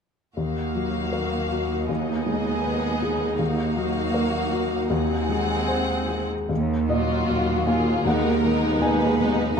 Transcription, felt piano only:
0.37 D#2
0.75 F#3
1.13 A#4
1.51 F#4
1.89 D#2
2.26 G#3
2.64 B4
3.02 G#4
3.39 D#2
3.77 F#3
4.14 A#4
4.52 F#4
4.90 D#2
5.29 G#3
5.68 C5
6.08 G#4
6.49 D#2
6.88 A#2 D#5
7.28 F#3 A#3 F5
7.67 A#3 F5
8.05 D#2 F#5
8.43 D#3
8.81 B3 G#4 D#5 G#5
9.19 B3

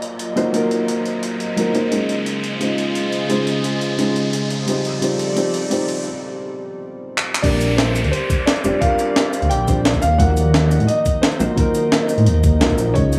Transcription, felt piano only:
Already playing: F#3 A#3 D#4 F4 A#4
0.36 F#3 A#3 D#4 F4 C5
0.52 F#3 A#3 D#4 F4 A#4
1.57 F#3 A#3 D#4 F4 A#4
1.74 F#3 A#3 D#4 F4 C5
1.90 G#3 C#4 D#4 F4 C5
2.59 G#3 C#4 D#4 F4 C5
3.28 G#3 C#4 D#4 F4 C5
3.97 G#3 C#4 D#4 F4 C5
4.66 G3 C4 D#4 F4 C5
5.00 G3 C4 D#4 F4 C5
5.35 G3 C4 D#4 F4 C5
5.69 G3 C4 D#4 F4 C5
7.42 G3 C4 D4 F4 A#4
8.64 G3 C4 D4 F4 C5
8.80 G3 C4 D4 F4 A#4
9.67 G3 C4 D4 F4 C5
10.18 F3 F#3 A#3 D#4 A#4
11.39 F#3 A#3 D#4 F4 C5
11.56 F#3 A#3 D#4 F4 A#4
12.60 F#3 A#3 D#4 F4 A#4
12.77 F#3 A#3 D#4 F4 C5
12.94 G#3 C#4 D#4 F4 D#5

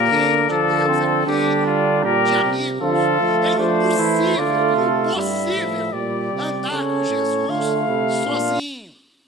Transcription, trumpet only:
Already playing: A#4
0.50 A4
1.27 G4
1.66 F4
2.05 A#4
2.82 A4
3.60 C5
4.38 D5
4.77 A4
5.16 E5
5.93 D5
6.71 C#5
7.50 F5

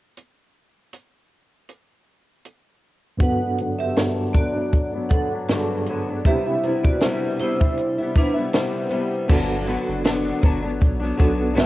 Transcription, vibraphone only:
3.21 B4 F#5
3.79 G4 E5
4.33 F#4 D5
5.10 A4 F#5
6.26 G4 E5
6.84 F#4 D5
7.40 E4 C5
8.16 D4 B4

